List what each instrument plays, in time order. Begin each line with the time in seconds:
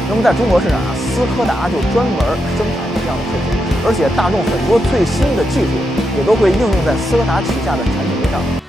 Already playing: picked electric bass C2, overdriven electric guitar C3 G3 A#3 C4 E4 A#4, clean electric guitar A#4
0.31 picked electric bass C2, overdriven electric guitar C3 G3 C4 E4 A#4, clean electric guitar G4
0.50 kick
0.69 picked electric bass C2, overdriven electric guitar C3 E3 G3 A#3 C4 E4 A#4, kick, open hi-hat
1.07 picked electric bass C2, overdriven electric guitar C3 G3 A#3 C4 E4 A#4
1.44 picked electric bass C2, overdriven electric guitar C3 G3 A#3 C4 E4 A#4, clean electric guitar G4, snare, open hi-hat
1.82 picked electric bass C2, overdriven electric guitar C3 G3 C4 E4 A#4, clean electric guitar G4, kick
2.19 picked electric bass F1, overdriven electric guitar F2 C3 F3 A3 C4 F4 A4, clean electric guitar D5, kick, open hi-hat
2.57 overdriven electric guitar F2 C3 F3 C4 F4 A4
2.94 picked electric bass F1, overdriven electric guitar F2 C3 F3 A3 C4 F4 A4, clean electric guitar C5, snare, open hi-hat
3.32 picked electric bass F1, overdriven electric guitar F2 C3 F3 C4 F4 A4, clean electric guitar A4
3.52 kick
3.70 picked electric bass F1, overdriven electric guitar F2 C3 F3 A3 C4 F4 A4, clean electric guitar F4, kick, open hi-hat
4.08 picked electric bass F1, overdriven electric guitar F2 C3 F3 C4 F4 A4
4.46 picked electric bass F1, overdriven electric guitar F2 C3 F3 A3 C4 F4 A4, clean electric guitar G4, snare, open hi-hat
4.84 picked electric bass F1, overdriven electric guitar F2 C3 F3 C4 F4 A4, clean electric guitar G4, kick
5.21 picked electric bass C2, overdriven electric guitar C3 E3 G3 C4 E4 A#4, clean electric guitar C5, kick, open hi-hat
5.59 overdriven electric guitar C3 G3 C4 E4 A#4
5.96 picked electric bass C2, overdriven electric guitar C3 G3 C4 E4 A#4, clean electric guitar A#4, snare, open hi-hat
6.34 picked electric bass C2, overdriven electric guitar C3 G3 C4 E4 A#4, clean electric guitar G4
6.54 kick
6.72 picked electric bass C2, overdriven electric guitar C3 E3 G3 C4 E4 A#4, kick, open hi-hat
7.10 picked electric bass C2, overdriven electric guitar C3 G3 C4 E4 A#4
7.48 picked electric bass C2, overdriven electric guitar C3 G3 C4 E4 A#4, clean electric guitar G4, snare, open hi-hat
7.85 picked electric bass G2, overdriven electric guitar C3 G3 C4 E4 A#4, clean electric guitar G4, kick
8.06 snare
8.23 picked electric bass F1, overdriven electric guitar F2 C3 F3 A3 C4 F4 A4, clean electric guitar D5, kick, open hi-hat